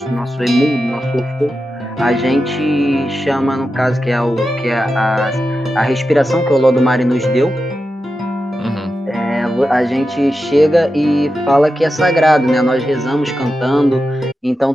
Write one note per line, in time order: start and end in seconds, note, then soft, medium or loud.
0.00 1.03 G4 medium
0.06 0.53 C3 medium
0.37 0.47 G3 soft
0.47 1.97 A#3 soft
0.56 1.01 C3 medium
0.88 1.96 C4 soft
1.02 1.48 C3 medium
1.49 1.80 A#2 medium
1.80 1.96 A2 medium
1.97 2.45 G2 medium
1.97 3.88 D3 medium
1.97 2.28 B3 medium
1.97 2.78 D4 medium
1.97 3.87 F4 medium
2.29 3.86 B3 medium
2.47 2.91 G2 medium
2.79 3.87 D4 soft
2.92 3.86 G2 medium
3.41 3.73 A2 medium
3.73 3.89 B2 medium
3.90 4.36 C3 medium
4.21 5.32 E4 soft
4.36 4.84 C3 medium
4.36 4.85 D5 loud
4.71 5.79 A#4 soft
4.85 5.31 C3 medium
4.85 5.17 E5 medium
5.17 5.64 D5 medium
5.32 5.78 C3 medium
5.32 5.78 E4 soft
5.65 6.28 D5 loud
5.79 6.25 C3 medium
6.10 7.68 E4 soft
6.26 6.73 C3 medium
6.26 7.22 C5 medium
6.59 6.75 A#4 soft
6.74 7.21 C3 medium
6.74 6.94 A#4 medium
7.11 7.56 A#4 medium
7.22 7.68 C3 medium
7.22 7.71 C5 medium
7.57 7.69 A#4 medium
7.70 8.19 G3 medium
8.04 9.14 F4 soft
8.19 8.64 G3 medium
8.53 9.46 D5 soft
8.65 9.13 G3 medium
9.14 9.59 G3 medium
9.14 9.60 F4 medium
9.46 11.99 D5 medium
9.61 10.06 G2 medium
9.96 11.02 B3 medium
10.07 10.54 G2 medium
10.42 11.34 F4 medium
10.56 11.01 G2 medium
11.03 11.49 G2 medium
11.03 11.49 B3 medium
11.35 11.49 F4 medium
11.49 11.97 D3 medium
11.83 12.31 F#4 soft
11.98 12.46 D3 medium
11.98 12.47 A#4 loud
12.32 12.94 F#4 soft
12.47 12.93 D3 medium
12.47 12.79 C5 medium
12.79 13.27 A#4 medium
12.94 13.42 D3 medium
12.94 13.41 F#4 soft
13.27 13.43 A4 medium
13.41 13.90 C3 medium
13.46 14.32 G4 loud
13.75 14.32 C4 soft
13.92 14.32 C3 medium
14.22 14.32 A#4 loud